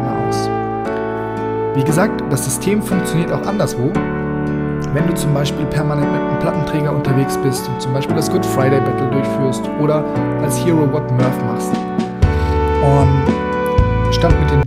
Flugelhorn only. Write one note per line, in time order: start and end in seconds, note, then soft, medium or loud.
0.00 0.88 G4 medium
0.86 2.93 A4 medium
5.51 7.02 D4 medium
7.05 7.58 F#4 medium
7.57 8.08 A4 medium
8.08 9.13 F#4 medium
9.12 9.65 E4 medium
9.64 11.19 D4 medium
11.19 12.06 F#4 medium
12.23 13.28 A4 loud
13.27 14.33 B4 loud
14.31 14.63 A4 medium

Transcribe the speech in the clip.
mal aus. Wie gesagt, das System funktioniert auch anderswo. Wenn du zum Beispiel permanent mit einem Plattenträger unterwegs bist und zum Beispiel das Good Friday Battle durchführst oder als Hero What Murph machst. Und statt mit den